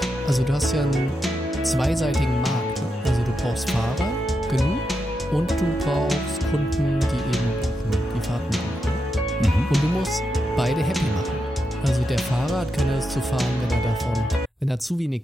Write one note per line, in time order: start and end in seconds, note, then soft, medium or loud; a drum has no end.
0.00 0.25 B1 medium
0.00 0.16 A2 medium
0.00 0.17 E3 medium
0.00 0.57 B3 medium
0.00 0.16 B3 medium
0.00 0.58 C#4 medium
0.00 0.14 C#4 medium
0.00 0.58 E4 medium
0.00 0.59 A4 medium
0.00 0.65 B4 medium
0.00 snare loud
0.00 closed hi-hat medium
0.15 0.61 E3 soft
0.15 0.62 B3 soft
0.15 0.62 C#4 soft
0.32 0.56 A1 medium
0.32 closed hi-hat medium
0.59 0.99 A1 medium
0.59 0.91 A2 medium
0.59 0.93 E3 medium
0.59 3.01 B3 medium
0.59 0.93 B3 medium
0.59 3.01 C#4 medium
0.59 3.03 E4 medium
0.59 0.76 A4 medium
0.59 kick medium
0.59 closed hi-hat medium
0.64 0.93 C#4 medium
0.64 0.94 E4 medium
0.64 3.03 A4 medium
0.93 1.08 A2 medium
0.93 1.08 E3 medium
0.93 1.08 B3 medium
0.93 1.07 C#4 medium
0.93 1.03 F#4 medium
0.93 closed hi-hat medium
1.08 1.45 E2 medium
1.08 1.23 E3 soft
1.08 1.23 B3 soft
1.08 1.23 C#4 soft
1.08 1.51 B4 medium
1.22 1.51 A2 medium
1.22 1.53 E3 medium
1.22 1.54 B3 medium
1.22 1.54 C#4 medium
1.22 1.56 E4 medium
1.22 snare loud
1.22 closed hi-hat medium
1.52 1.78 C#2 medium
1.52 1.68 A2 medium
1.52 1.69 E3 medium
1.52 1.69 B3 medium
1.52 1.67 C#4 medium
1.52 closed hi-hat medium
1.57 2.12 E4 medium
1.68 2.00 E3 soft
1.68 1.99 B3 soft
1.68 1.97 C#4 soft
1.84 2.09 A1 medium
1.84 kick medium
1.84 closed hi-hat medium
1.98 2.13 E3 soft
1.98 2.14 B3 soft
1.98 2.14 C#4 soft
1.98 closed hi-hat soft
2.13 2.39 C#2 medium
2.13 2.29 A2 soft
2.13 2.30 E3 soft
2.13 2.30 B3 medium
2.13 2.28 C#4 medium
2.13 2.72 A4 medium
2.13 2.44 C#5 medium
2.13 kick medium
2.13 closed hi-hat medium
2.29 2.44 E3 soft
2.29 2.45 B3 soft
2.29 2.45 C#4 soft
2.44 2.60 A2 medium
2.44 2.70 A2 loud
2.44 2.60 E3 medium
2.44 2.60 B3 medium
2.44 2.59 C#4 medium
2.44 snare medium
2.44 closed hi-hat medium
2.60 2.92 E3 soft
2.60 2.91 B3 soft
2.60 2.89 C#4 soft
2.76 3.00 G#2 medium
2.76 2.90 B4 medium
2.76 closed hi-hat medium
2.91 3.06 E3 soft
2.91 3.07 B3 soft
2.91 3.06 C#4 medium
3.04 3.43 F#1 medium
3.04 3.35 F#2 medium
3.04 3.36 E3 medium
3.04 5.44 A3 medium
3.04 3.37 A3 medium
3.04 5.45 C#4 medium
3.04 5.46 E4 medium
3.04 3.20 A4 medium
3.04 kick loud
3.04 closed hi-hat medium
3.08 3.37 C#4 medium
3.08 5.47 G#5 medium
3.36 3.52 F#2 medium
3.36 3.52 E3 medium
3.36 3.53 A3 medium
3.36 3.51 C#4 medium
3.36 closed hi-hat medium
3.51 3.89 C#2 medium
3.51 3.68 A3 soft
3.51 3.67 C#4 medium
3.51 3.66 C#5 medium
3.56 3.67 E3 soft
3.67 3.96 F#2 medium
3.67 3.98 E3 medium
3.67 3.98 A3 medium
3.67 3.99 C#4 medium
3.67 snare loud
3.67 closed hi-hat medium
3.97 4.22 A1 medium
3.97 4.13 F#2 medium
3.97 4.13 E3 medium
3.97 4.14 A3 medium
3.97 4.11 C#4 medium
3.97 4.60 A4 medium
3.97 4.40 B4 medium
3.97 kick medium
3.97 closed hi-hat medium
4.13 4.45 E3 soft
4.13 4.44 A3 soft
4.13 4.43 C#4 soft
4.29 4.53 F#1 medium
4.29 kick medium
4.29 closed hi-hat medium
4.43 4.58 E3 soft
4.43 4.60 A3 soft
4.43 4.59 C#4 soft
4.43 closed hi-hat soft
4.57 4.83 A1 medium
4.57 4.73 F#2 soft
4.57 4.74 E3 soft
4.57 4.74 A3 medium
4.57 5.54 B4 medium
4.57 4.72 C#5 medium
4.57 kick loud
4.57 closed hi-hat medium
4.61 4.73 C#4 soft
4.74 4.88 E3 soft
4.74 4.89 A3 soft
4.74 4.89 C#4 medium
4.89 5.13 G#1 medium
4.89 5.04 F#2 medium
4.89 5.04 E3 medium
4.89 5.03 A3 medium
4.89 5.02 C#4 medium
4.89 snare loud
4.89 closed hi-hat medium
5.03 5.48 E3 soft
5.03 5.49 A3 soft
5.03 5.49 C#4 medium
5.20 5.44 F#1 medium
5.20 closed hi-hat medium
5.47 5.86 F#1 medium
5.47 5.77 F#2 medium
5.47 5.78 E3 medium
5.47 7.88 A3 medium
5.47 5.79 A3 medium
5.47 7.89 C#4 medium
5.47 5.80 C#4 medium
5.47 7.89 E4 medium
5.47 5.81 E4 medium
5.47 5.64 C#5 medium
5.47 kick loud
5.47 closed hi-hat medium
5.52 7.90 G#5 medium
5.78 5.94 F#2 medium
5.78 5.95 E3 medium
5.78 5.94 A3 medium
5.78 5.92 C#4 medium
5.78 6.12 F#4 medium
5.78 closed hi-hat medium
5.93 6.32 C#2 medium
5.93 6.07 E3 soft
5.93 6.08 A3 soft
5.93 6.09 C#4 soft
5.93 6.38 E5 medium
6.07 6.37 F#2 medium
6.07 6.39 E3 medium
6.07 6.40 A3 medium
6.07 6.40 C#4 medium
6.07 snare loud
6.07 closed hi-hat medium
6.12 6.43 E4 medium
6.38 6.66 A1 medium
6.38 6.55 F#2 medium
6.38 6.56 E3 medium
6.38 6.55 A3 medium
6.38 6.53 C#4 medium
6.38 kick medium
6.38 closed hi-hat medium
6.44 7.05 E4 medium
6.55 6.87 E3 soft
6.55 6.86 A3 soft
6.55 6.83 C#4 soft
6.72 6.96 F#1 medium
6.72 kick medium
6.72 closed hi-hat medium
6.84 6.99 E3 soft
6.84 7.00 A3 soft
6.84 7.01 C#4 medium
6.99 7.27 A1 medium
6.99 7.16 F#2 soft
6.99 7.16 E3 medium
6.99 7.15 A3 soft
6.99 7.13 C#4 medium
6.99 7.30 C#5 medium
6.99 kick loud
6.99 closed hi-hat medium
7.03 7.60 A4 medium
7.14 7.30 E3 soft
7.14 7.31 A3 medium
7.14 7.31 C#4 soft
7.19 snare soft
7.30 7.57 G#1 medium
7.30 7.47 F#2 medium
7.30 7.47 E3 medium
7.30 7.47 A3 medium
7.30 7.45 C#4 medium
7.30 snare medium
7.30 closed hi-hat medium
7.46 7.92 E3 soft
7.46 7.93 A3 soft
7.46 7.92 C#4 medium
7.62 7.87 F#1 medium
7.62 7.77 A4 medium
7.62 kick medium
7.62 closed hi-hat medium
7.90 8.30 A1 medium
7.90 8.20 A2 medium
7.90 8.22 E3 medium
7.90 10.31 B3 medium
7.90 8.23 B3 medium
7.90 10.32 C#4 medium
7.90 10.33 E4 medium
7.90 8.07 A4 loud
7.90 kick loud
7.90 closed hi-hat medium
7.94 8.23 C#4 medium
7.94 10.33 A4 medium
8.22 8.38 A2 medium
8.22 8.38 E3 medium
8.22 8.37 B3 medium
8.22 8.36 C#4 medium
8.22 closed hi-hat medium
8.37 8.75 E2 medium
8.37 8.51 E3 soft
8.37 8.52 B3 soft
8.37 8.53 C#4 medium
8.37 8.52 C#5 soft
8.52 8.81 A2 medium
8.52 8.82 E3 medium
8.52 8.83 B3 medium
8.52 8.84 C#4 medium
8.52 snare loud
8.52 closed hi-hat medium
8.82 9.09 C#2 medium
8.82 8.98 A2 soft
8.82 8.99 E3 medium
8.82 8.98 B3 medium
8.82 8.96 C#4 medium
8.82 9.27 B4 medium
8.82 kick medium
8.82 closed hi-hat soft
8.87 9.17 A4 medium
8.97 9.31 E3 soft
8.97 9.29 B3 soft
8.97 9.28 C#4 soft
9.13 9.39 A1 medium
9.13 9.47 C#5 loud
9.13 kick medium
9.13 closed hi-hat medium
9.28 9.44 E3 soft
9.28 9.45 B3 soft
9.28 9.45 C#4 soft
9.28 closed hi-hat soft
9.44 9.69 C#2 medium
9.44 9.60 A2 soft
9.44 9.60 E3 medium
9.44 9.59 B3 medium
9.44 9.57 C#4 soft
9.44 9.59 C#5 medium
9.44 kick loud
9.44 closed hi-hat medium
9.48 10.06 B4 medium
9.59 9.73 E3 soft
9.59 9.74 B3 soft
9.59 9.75 C#4 medium
9.74 10.00 B1 medium
9.74 9.90 A2 medium
9.74 9.90 E3 medium
9.74 9.89 B3 medium
9.74 9.87 C#4 medium
9.74 snare medium
9.74 closed hi-hat medium
9.88 10.22 E3 soft
9.88 10.21 B3 soft
9.88 10.19 C#4 soft
10.05 10.30 A1 medium
10.05 11.85 A4 medium
10.05 closed hi-hat medium
10.20 10.34 E3 soft
10.20 10.35 B3 soft
10.20 10.36 C#4 soft
10.33 10.72 A1 medium
10.33 10.64 A2 medium
10.33 10.66 E3 medium
10.33 12.74 B3 medium
10.33 10.67 B3 medium
10.33 12.75 C#4 medium
10.33 12.75 E4 medium
10.33 10.51 A4 medium
10.33 kick loud
10.33 closed hi-hat medium
10.38 10.67 C#4 medium
10.38 10.44 G#4 medium
10.44 12.80 A4 medium
10.65 10.81 A2 medium
10.65 10.82 E3 medium
10.65 10.81 B3 medium
10.65 10.79 C#4 medium
10.65 closed hi-hat medium
10.81 11.19 E2 medium
10.81 10.96 E3 soft
10.81 10.96 B3 soft
10.81 10.97 C#4 medium
10.81 11.25 B4 medium
10.95 11.25 A2 medium
10.95 11.26 E3 medium
10.95 11.27 B3 medium
10.95 snare loud
10.95 closed hi-hat medium
10.99 11.28 C#4 medium
11.25 11.52 C#2 medium
11.25 11.42 A2 medium
11.25 11.43 E3 medium
11.25 11.42 B3 medium
11.25 closed hi-hat medium
11.29 11.40 C#4 medium
11.41 11.73 E3 soft
11.41 11.72 B3 soft
11.41 11.70 C#4 soft
11.56 11.82 A1 medium
11.56 kick medium
11.56 closed hi-hat medium
11.71 11.85 E3 medium
11.71 11.87 B3 soft
11.71 11.88 C#4 medium
11.71 closed hi-hat soft
11.86 12.18 C#2 medium
11.86 12.02 A2 medium
11.86 12.03 E3 medium
11.86 12.03 B3 medium
11.86 12.01 C#4 medium
11.86 12.17 C#5 medium
11.86 kick loud
11.86 closed hi-hat medium
12.02 12.17 E3 soft
12.02 12.18 B3 medium
12.02 12.18 C#4 medium
12.17 12.43 B1 medium
12.17 12.33 A2 medium
12.17 12.34 E3 medium
12.17 12.33 B3 medium
12.17 12.31 C#4 loud
12.17 snare loud
12.17 closed hi-hat medium
12.32 12.78 E3 soft
12.32 12.80 B3 medium
12.32 12.79 C#4 medium
12.48 12.73 A1 medium
12.48 12.64 B4 medium
12.48 closed hi-hat medium
12.77 13.16 F#1 loud
12.77 13.08 F#2 medium
12.77 13.09 E3 medium
12.77 14.46 A3 medium
12.77 13.10 A3 medium
12.77 14.46 C#4 medium
12.77 14.46 E4 medium
12.77 12.93 A4 medium
12.77 kick loud
12.77 closed hi-hat medium
12.81 13.11 C#4 medium
12.81 14.46 G#5 medium
13.09 13.25 F#2 medium
13.09 13.25 E3 medium
13.09 13.25 A3 medium
13.09 13.23 C#4 medium
13.09 closed hi-hat medium
13.24 13.37 C#2 medium
13.24 13.39 E3 soft
13.24 13.40 A3 medium
13.24 13.40 C#4 medium
13.24 13.39 C#5 medium
13.39 13.64 C#2 medium
13.39 13.69 F#2 medium
13.39 13.70 E3 medium
13.39 13.71 A3 medium
13.39 13.72 C#4 medium
13.39 snare loud
13.39 closed hi-hat medium
13.70 13.95 A1 medium
13.70 13.86 F#2 medium
13.70 13.86 E3 medium
13.70 13.86 A3 medium
13.70 13.84 C#4 medium
13.70 14.28 A4 medium
13.70 14.14 B4 medium
13.70 kick medium
13.70 closed hi-hat medium
13.85 14.17 E3 soft
13.85 14.16 A3 soft
13.85 14.14 C#4 soft
14.00 14.25 C#2 medium
14.00 kick medium
14.00 closed hi-hat medium
14.15 14.32 A3 soft
14.15 14.31 C#4 medium
14.15 closed hi-hat soft
14.19 14.31 E3 soft
14.30 14.46 B1 medium
14.30 14.46 F#2 medium
14.30 14.46 E3 medium
14.30 14.46 A3 medium
14.30 14.45 C#4 medium
14.30 14.46 C#5 medium
14.30 kick loud
14.30 closed hi-hat medium
14.35 14.46 B4 medium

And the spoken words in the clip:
Also du hast ja einen zweiseitigen Markt, ne? Also du brauchst Fahrer genug und du brauchst Kunden, die eben buchen, die Fahrten buchen. Mhm. Und du musst beide happy machen. Also der Fahrer hat keine Lust zu fahren, wenn er davon, wenn er zu wenig